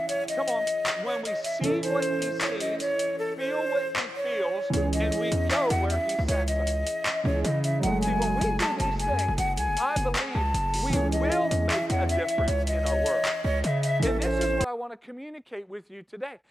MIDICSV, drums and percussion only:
0, 0, Header, 1, 2, 480
1, 0, Start_track
1, 0, Key_signature, 4, "minor"
1, 0, Tempo, 387097
1, 112, Time_signature, 4, 2, 24, 8
1, 18159, End_track
2, 0, Start_track
2, 0, Title_t, "Drums"
2, 110, Note_on_c, 9, 42, 83
2, 234, Note_off_c, 9, 42, 0
2, 351, Note_on_c, 9, 42, 75
2, 475, Note_off_c, 9, 42, 0
2, 590, Note_on_c, 9, 42, 79
2, 714, Note_off_c, 9, 42, 0
2, 832, Note_on_c, 9, 42, 82
2, 956, Note_off_c, 9, 42, 0
2, 1070, Note_on_c, 9, 39, 125
2, 1071, Note_on_c, 9, 42, 83
2, 1194, Note_off_c, 9, 39, 0
2, 1195, Note_off_c, 9, 42, 0
2, 1554, Note_on_c, 9, 42, 71
2, 1678, Note_off_c, 9, 42, 0
2, 1792, Note_on_c, 9, 42, 72
2, 1916, Note_off_c, 9, 42, 0
2, 2030, Note_on_c, 9, 42, 85
2, 2154, Note_off_c, 9, 42, 0
2, 2270, Note_on_c, 9, 42, 75
2, 2394, Note_off_c, 9, 42, 0
2, 2509, Note_on_c, 9, 42, 77
2, 2633, Note_off_c, 9, 42, 0
2, 2751, Note_on_c, 9, 42, 79
2, 2875, Note_off_c, 9, 42, 0
2, 2989, Note_on_c, 9, 39, 121
2, 2990, Note_on_c, 9, 42, 84
2, 3113, Note_off_c, 9, 39, 0
2, 3114, Note_off_c, 9, 42, 0
2, 3229, Note_on_c, 9, 42, 67
2, 3353, Note_off_c, 9, 42, 0
2, 3472, Note_on_c, 9, 42, 70
2, 3596, Note_off_c, 9, 42, 0
2, 3712, Note_on_c, 9, 42, 74
2, 3836, Note_off_c, 9, 42, 0
2, 4912, Note_on_c, 9, 39, 119
2, 5036, Note_off_c, 9, 39, 0
2, 5872, Note_on_c, 9, 42, 83
2, 5996, Note_off_c, 9, 42, 0
2, 6112, Note_on_c, 9, 42, 78
2, 6236, Note_off_c, 9, 42, 0
2, 6351, Note_on_c, 9, 42, 79
2, 6475, Note_off_c, 9, 42, 0
2, 6594, Note_on_c, 9, 42, 79
2, 6718, Note_off_c, 9, 42, 0
2, 6832, Note_on_c, 9, 39, 124
2, 6833, Note_on_c, 9, 42, 82
2, 6956, Note_off_c, 9, 39, 0
2, 6957, Note_off_c, 9, 42, 0
2, 7071, Note_on_c, 9, 42, 67
2, 7195, Note_off_c, 9, 42, 0
2, 7315, Note_on_c, 9, 42, 71
2, 7439, Note_off_c, 9, 42, 0
2, 7553, Note_on_c, 9, 42, 72
2, 7677, Note_off_c, 9, 42, 0
2, 7793, Note_on_c, 9, 42, 86
2, 7917, Note_off_c, 9, 42, 0
2, 8033, Note_on_c, 9, 42, 76
2, 8157, Note_off_c, 9, 42, 0
2, 8271, Note_on_c, 9, 42, 80
2, 8395, Note_off_c, 9, 42, 0
2, 8514, Note_on_c, 9, 42, 83
2, 8638, Note_off_c, 9, 42, 0
2, 8751, Note_on_c, 9, 39, 117
2, 8752, Note_on_c, 9, 42, 85
2, 8875, Note_off_c, 9, 39, 0
2, 8876, Note_off_c, 9, 42, 0
2, 9233, Note_on_c, 9, 42, 71
2, 9357, Note_off_c, 9, 42, 0
2, 9473, Note_on_c, 9, 42, 73
2, 9597, Note_off_c, 9, 42, 0
2, 9712, Note_on_c, 9, 42, 85
2, 9836, Note_off_c, 9, 42, 0
2, 9951, Note_on_c, 9, 42, 77
2, 10075, Note_off_c, 9, 42, 0
2, 10190, Note_on_c, 9, 42, 77
2, 10314, Note_off_c, 9, 42, 0
2, 10433, Note_on_c, 9, 42, 79
2, 10557, Note_off_c, 9, 42, 0
2, 10671, Note_on_c, 9, 39, 119
2, 10672, Note_on_c, 9, 42, 80
2, 10795, Note_off_c, 9, 39, 0
2, 10796, Note_off_c, 9, 42, 0
2, 10911, Note_on_c, 9, 42, 67
2, 11035, Note_off_c, 9, 42, 0
2, 11154, Note_on_c, 9, 42, 70
2, 11278, Note_off_c, 9, 42, 0
2, 11393, Note_on_c, 9, 42, 74
2, 11517, Note_off_c, 9, 42, 0
2, 11631, Note_on_c, 9, 42, 87
2, 11755, Note_off_c, 9, 42, 0
2, 11872, Note_on_c, 9, 42, 76
2, 11996, Note_off_c, 9, 42, 0
2, 12111, Note_on_c, 9, 42, 77
2, 12235, Note_off_c, 9, 42, 0
2, 12354, Note_on_c, 9, 42, 78
2, 12478, Note_off_c, 9, 42, 0
2, 12593, Note_on_c, 9, 39, 127
2, 12593, Note_on_c, 9, 42, 82
2, 12717, Note_off_c, 9, 39, 0
2, 12717, Note_off_c, 9, 42, 0
2, 13076, Note_on_c, 9, 42, 70
2, 13200, Note_off_c, 9, 42, 0
2, 13314, Note_on_c, 9, 46, 80
2, 13438, Note_off_c, 9, 46, 0
2, 13552, Note_on_c, 9, 42, 87
2, 13676, Note_off_c, 9, 42, 0
2, 13793, Note_on_c, 9, 42, 76
2, 13917, Note_off_c, 9, 42, 0
2, 14032, Note_on_c, 9, 42, 77
2, 14156, Note_off_c, 9, 42, 0
2, 14275, Note_on_c, 9, 42, 81
2, 14399, Note_off_c, 9, 42, 0
2, 14513, Note_on_c, 9, 39, 122
2, 14514, Note_on_c, 9, 42, 82
2, 14637, Note_off_c, 9, 39, 0
2, 14638, Note_off_c, 9, 42, 0
2, 14753, Note_on_c, 9, 42, 68
2, 14877, Note_off_c, 9, 42, 0
2, 14996, Note_on_c, 9, 42, 71
2, 15120, Note_off_c, 9, 42, 0
2, 15234, Note_on_c, 9, 42, 71
2, 15358, Note_off_c, 9, 42, 0
2, 15472, Note_on_c, 9, 42, 83
2, 15596, Note_off_c, 9, 42, 0
2, 15712, Note_on_c, 9, 42, 77
2, 15836, Note_off_c, 9, 42, 0
2, 15951, Note_on_c, 9, 42, 78
2, 16075, Note_off_c, 9, 42, 0
2, 16193, Note_on_c, 9, 42, 83
2, 16317, Note_off_c, 9, 42, 0
2, 16431, Note_on_c, 9, 39, 121
2, 16432, Note_on_c, 9, 42, 84
2, 16555, Note_off_c, 9, 39, 0
2, 16556, Note_off_c, 9, 42, 0
2, 16913, Note_on_c, 9, 42, 68
2, 17037, Note_off_c, 9, 42, 0
2, 17153, Note_on_c, 9, 42, 76
2, 17277, Note_off_c, 9, 42, 0
2, 17392, Note_on_c, 9, 42, 86
2, 17516, Note_off_c, 9, 42, 0
2, 17630, Note_on_c, 9, 42, 77
2, 17754, Note_off_c, 9, 42, 0
2, 17871, Note_on_c, 9, 42, 76
2, 17995, Note_off_c, 9, 42, 0
2, 18113, Note_on_c, 9, 42, 79
2, 18159, Note_off_c, 9, 42, 0
2, 18159, End_track
0, 0, End_of_file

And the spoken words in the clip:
Come on. When we see what he sees, feel what he feels, and we go where he sends us. See, when we do these things, I believe we will make a difference in our world. And this is what I want to communicate with you today.